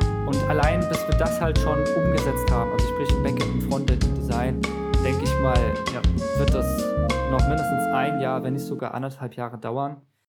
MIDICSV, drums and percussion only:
0, 0, Header, 1, 2, 480
1, 0, Start_track
1, 0, Key_signature, -4, "minor"
1, 0, Tempo, 614754
1, 1215, Time_signature, 4, 2, 24, 8
1, 6865, End_track
2, 0, Start_track
2, 0, Title_t, "Drums"
2, 9, Note_on_c, 9, 36, 76
2, 16, Note_on_c, 9, 64, 57
2, 18, Note_on_c, 9, 42, 60
2, 87, Note_off_c, 9, 36, 0
2, 94, Note_off_c, 9, 64, 0
2, 96, Note_off_c, 9, 42, 0
2, 255, Note_on_c, 9, 62, 29
2, 255, Note_on_c, 9, 63, 65
2, 258, Note_on_c, 9, 42, 85
2, 333, Note_off_c, 9, 62, 0
2, 333, Note_off_c, 9, 63, 0
2, 336, Note_off_c, 9, 42, 0
2, 490, Note_on_c, 9, 62, 28
2, 493, Note_on_c, 9, 36, 88
2, 496, Note_on_c, 9, 42, 58
2, 568, Note_off_c, 9, 62, 0
2, 571, Note_off_c, 9, 36, 0
2, 574, Note_off_c, 9, 42, 0
2, 630, Note_on_c, 9, 63, 70
2, 637, Note_on_c, 9, 42, 38
2, 708, Note_off_c, 9, 63, 0
2, 715, Note_off_c, 9, 42, 0
2, 729, Note_on_c, 9, 42, 82
2, 739, Note_on_c, 9, 37, 96
2, 807, Note_off_c, 9, 42, 0
2, 817, Note_off_c, 9, 37, 0
2, 875, Note_on_c, 9, 36, 86
2, 953, Note_off_c, 9, 36, 0
2, 972, Note_on_c, 9, 62, 32
2, 972, Note_on_c, 9, 63, 73
2, 972, Note_on_c, 9, 64, 71
2, 983, Note_on_c, 9, 42, 62
2, 1050, Note_off_c, 9, 62, 0
2, 1050, Note_off_c, 9, 63, 0
2, 1050, Note_off_c, 9, 64, 0
2, 1061, Note_off_c, 9, 42, 0
2, 1216, Note_on_c, 9, 36, 98
2, 1217, Note_on_c, 9, 62, 32
2, 1217, Note_on_c, 9, 64, 65
2, 1218, Note_on_c, 9, 42, 77
2, 1294, Note_off_c, 9, 36, 0
2, 1295, Note_off_c, 9, 62, 0
2, 1295, Note_off_c, 9, 64, 0
2, 1296, Note_off_c, 9, 42, 0
2, 1446, Note_on_c, 9, 63, 64
2, 1452, Note_on_c, 9, 42, 70
2, 1525, Note_off_c, 9, 63, 0
2, 1530, Note_off_c, 9, 42, 0
2, 1681, Note_on_c, 9, 63, 61
2, 1698, Note_on_c, 9, 42, 85
2, 1704, Note_on_c, 9, 37, 96
2, 1759, Note_off_c, 9, 63, 0
2, 1776, Note_off_c, 9, 42, 0
2, 1782, Note_off_c, 9, 37, 0
2, 1927, Note_on_c, 9, 64, 59
2, 1934, Note_on_c, 9, 36, 78
2, 1944, Note_on_c, 9, 42, 63
2, 2005, Note_off_c, 9, 64, 0
2, 2012, Note_off_c, 9, 36, 0
2, 2022, Note_off_c, 9, 42, 0
2, 2172, Note_on_c, 9, 62, 29
2, 2172, Note_on_c, 9, 63, 65
2, 2177, Note_on_c, 9, 36, 78
2, 2183, Note_on_c, 9, 42, 90
2, 2250, Note_off_c, 9, 62, 0
2, 2250, Note_off_c, 9, 63, 0
2, 2255, Note_off_c, 9, 36, 0
2, 2261, Note_off_c, 9, 42, 0
2, 2416, Note_on_c, 9, 36, 87
2, 2418, Note_on_c, 9, 42, 59
2, 2494, Note_off_c, 9, 36, 0
2, 2496, Note_off_c, 9, 42, 0
2, 2547, Note_on_c, 9, 63, 78
2, 2558, Note_on_c, 9, 42, 38
2, 2625, Note_off_c, 9, 63, 0
2, 2636, Note_off_c, 9, 42, 0
2, 2653, Note_on_c, 9, 42, 84
2, 2655, Note_on_c, 9, 62, 30
2, 2664, Note_on_c, 9, 37, 94
2, 2731, Note_off_c, 9, 42, 0
2, 2734, Note_off_c, 9, 62, 0
2, 2742, Note_off_c, 9, 37, 0
2, 2885, Note_on_c, 9, 63, 72
2, 2885, Note_on_c, 9, 64, 70
2, 2899, Note_on_c, 9, 42, 65
2, 2964, Note_off_c, 9, 63, 0
2, 2964, Note_off_c, 9, 64, 0
2, 2977, Note_off_c, 9, 42, 0
2, 3032, Note_on_c, 9, 36, 94
2, 3110, Note_off_c, 9, 36, 0
2, 3129, Note_on_c, 9, 62, 31
2, 3129, Note_on_c, 9, 64, 70
2, 3132, Note_on_c, 9, 42, 87
2, 3135, Note_on_c, 9, 36, 97
2, 3208, Note_off_c, 9, 62, 0
2, 3208, Note_off_c, 9, 64, 0
2, 3210, Note_off_c, 9, 42, 0
2, 3213, Note_off_c, 9, 36, 0
2, 3363, Note_on_c, 9, 63, 72
2, 3370, Note_on_c, 9, 42, 75
2, 3441, Note_off_c, 9, 63, 0
2, 3448, Note_off_c, 9, 42, 0
2, 3603, Note_on_c, 9, 62, 28
2, 3603, Note_on_c, 9, 63, 58
2, 3617, Note_on_c, 9, 42, 85
2, 3624, Note_on_c, 9, 37, 106
2, 3681, Note_off_c, 9, 62, 0
2, 3681, Note_off_c, 9, 63, 0
2, 3696, Note_off_c, 9, 42, 0
2, 3702, Note_off_c, 9, 37, 0
2, 3849, Note_on_c, 9, 64, 64
2, 3855, Note_on_c, 9, 36, 90
2, 3863, Note_on_c, 9, 46, 51
2, 3927, Note_off_c, 9, 64, 0
2, 3933, Note_off_c, 9, 36, 0
2, 3941, Note_off_c, 9, 46, 0
2, 4003, Note_on_c, 9, 42, 47
2, 4081, Note_off_c, 9, 42, 0
2, 4094, Note_on_c, 9, 62, 30
2, 4094, Note_on_c, 9, 63, 64
2, 4104, Note_on_c, 9, 42, 92
2, 4172, Note_off_c, 9, 62, 0
2, 4172, Note_off_c, 9, 63, 0
2, 4182, Note_off_c, 9, 42, 0
2, 4333, Note_on_c, 9, 62, 28
2, 4338, Note_on_c, 9, 36, 91
2, 4341, Note_on_c, 9, 42, 58
2, 4411, Note_off_c, 9, 62, 0
2, 4416, Note_off_c, 9, 36, 0
2, 4419, Note_off_c, 9, 42, 0
2, 4470, Note_on_c, 9, 63, 74
2, 4486, Note_on_c, 9, 37, 31
2, 4548, Note_off_c, 9, 63, 0
2, 4564, Note_off_c, 9, 37, 0
2, 4577, Note_on_c, 9, 42, 88
2, 4587, Note_on_c, 9, 37, 93
2, 4655, Note_off_c, 9, 42, 0
2, 4665, Note_off_c, 9, 37, 0
2, 4718, Note_on_c, 9, 36, 92
2, 4796, Note_off_c, 9, 36, 0
2, 4814, Note_on_c, 9, 62, 35
2, 4814, Note_on_c, 9, 63, 78
2, 4814, Note_on_c, 9, 64, 73
2, 4824, Note_on_c, 9, 46, 49
2, 4892, Note_off_c, 9, 62, 0
2, 4892, Note_off_c, 9, 63, 0
2, 4892, Note_off_c, 9, 64, 0
2, 4903, Note_off_c, 9, 46, 0
2, 5056, Note_on_c, 9, 64, 75
2, 5058, Note_on_c, 9, 36, 96
2, 5061, Note_on_c, 9, 42, 84
2, 5134, Note_off_c, 9, 64, 0
2, 5136, Note_off_c, 9, 36, 0
2, 5139, Note_off_c, 9, 42, 0
2, 5293, Note_on_c, 9, 63, 67
2, 5297, Note_on_c, 9, 42, 73
2, 5371, Note_off_c, 9, 63, 0
2, 5375, Note_off_c, 9, 42, 0
2, 5531, Note_on_c, 9, 62, 29
2, 5531, Note_on_c, 9, 63, 61
2, 5540, Note_on_c, 9, 42, 91
2, 5546, Note_on_c, 9, 37, 99
2, 5609, Note_off_c, 9, 62, 0
2, 5609, Note_off_c, 9, 63, 0
2, 5618, Note_off_c, 9, 42, 0
2, 5624, Note_off_c, 9, 37, 0
2, 5773, Note_on_c, 9, 36, 82
2, 5773, Note_on_c, 9, 64, 60
2, 5779, Note_on_c, 9, 42, 64
2, 5851, Note_off_c, 9, 36, 0
2, 5851, Note_off_c, 9, 64, 0
2, 5857, Note_off_c, 9, 42, 0
2, 5915, Note_on_c, 9, 42, 46
2, 5993, Note_off_c, 9, 42, 0
2, 6865, End_track
0, 0, End_of_file